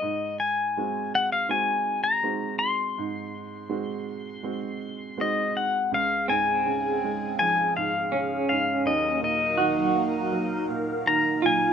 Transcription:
<<
  \new Staff \with { instrumentName = "Pedal steel guitar" } { \time 4/4 \key des \major \tempo 4 = 82 ees''8 aes''4 ges''16 f''16 aes''8. bes''8. c'''8~ | c'''2. ees''8 ges''8 | f''8 aes''4. aes''8 f''4 f''8 | ees''8 ees''2 r8 bes''8 aes''8 | }
  \new Staff \with { instrumentName = "Analog synth pad" } { \time 4/4 \key des \major << { r1 | r1 | f''1~ | f''1 | } \\ { r1 | r1 | aes'1 | <ges bes ees' bes'>1 | } >> }
  \new Staff \with { instrumentName = "Clean electric guitar" } { \time 4/4 \key des \major r1 | r1 | r8 c'2~ c'8 des'4~ | des'8 r8 ges'2~ ges'8 f'8 | }
  \new Staff \with { instrumentName = "Upright piano" } { \clef bass \time 4/4 \key des \major aes,4 <aes c' ges'>4 <aes c' ges'>4 <aes c' ges'>4 | aes,4 <aes c' ges'>4 <aes c' ges'>4 <aes c' ges'>4 | des,8 aes,8 des8 aes8 f8 aes,8 des8 aes,8 | ees,8 bes,8 ees8 bes8 ges8 bes,8 ees8 bes,8 | }
>>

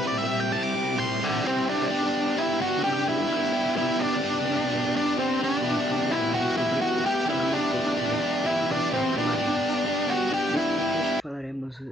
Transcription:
<<
  \new Staff \with { instrumentName = "Lead electric guitar" } { \time 4/4 \key g \major \tempo 4 = 128 << { d''16 e''8 g''16 a''16 d'''8. c'''2 | r1 | r1 | r1 |
r1 | r1 | } \\ { r2 r8 d'8 c'8 d'8~ | d'4 e'8 fis'8 g'8 e'4. | e'8 d'2 d'8 c'8 d'8~ | d'4 e'8 fis'8 e'8 fis'8 g'8 e'8 |
d'2 e'8 d'8 c'8 d'8~ | d'4. fis'8 g'8 e'4. | } >> }
  \new Staff \with { instrumentName = "Overdriven electric guitar" } { \time 4/4 \key g \major <g c' e' g'>8 <c' e' g'>8 <g c' e' g'>8 <c' e' g'>8 <g c' e' g'>8 <c' e' g'>8 <g c' e' g'>4 | <b d' g'>4 <b d' g'>8 <b d' g'>8 <b d' g'>4 <b d' g'>8 <b d' g'>8 | <b d' g'>4 <b d' g'>8 <b d' g'>8 <b d' g'>4 <b d' g'>8 <b d' g'>8 | <e b e' g'>4 <e b e' g'>8 <e b e' g'>8 <e b e' g'>4 <e b e' g'>8 <e b e' g'>8 |
<e b e' g'>4 <e b e' g'>8 <e b e' g'>8 <e b e' g'>4 <e b e' g'>8 <e b e' g'>8 | <b d' g'>4 <b d' g'>8 <b d' g'>8 <b d' g'>4 <b d' g'>8 <b d' g'>8 | }
>>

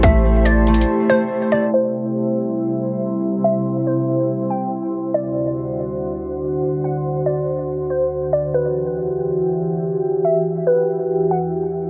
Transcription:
<<
  \new Staff \with { instrumentName = "Synth pluck" } { \time 4/4 \key c \lydian \tempo 4 = 141 e''4 d''4. c''4 d''8 | c''4 r2. | e''4 c''4. g''8 r4 | d''4 r2. |
fis''4 d''4. c''4 d''8 | b'4 r2. | e''4 b'4. fis''8 r4 | }
  \new Staff \with { instrumentName = "Ambient pad" } { \time 4/4 \key c \lydian << { <a e' c''>1 | <c g c''>1~ | <c g c''>1 | <d, d c''>1~ |
<d, d c''>1 | <e, e g'>1~ | <e, e g'>1 | } \\ { g'1 | e'1~ | e'1 | fis'1~ |
fis'1~ | fis'1~ | fis'1 | } >> }
  \new Staff \with { instrumentName = "Harp" } { \time 4/4 \key c \lydian a8 a4 a4 a4 a8 | r1 | r1 | r1 |
r1 | r1 | r1 | }
  \new Staff \with { instrumentName = "808-style bass" } { \clef bass \time 4/4 \key c \lydian a,,2 r2 | r1 | r1 | r1 |
r1 | r1 | r1 | }
  \new DrumStaff \with { instrumentName = "Drums" } \drummode { \time 4/4 <hh bd>4 \tuplet 3/2 { hh16 r16 r16 <hh hho>16 hh16 hh16 } r4 r4 | r4 r4 r4 r4 | r4 r4 r4 r4 | r4 r4 r4 r4 |
r4 r4 r4 r4 | r4 r4 r4 r4 | r4 r4 r4 r4 | }
>>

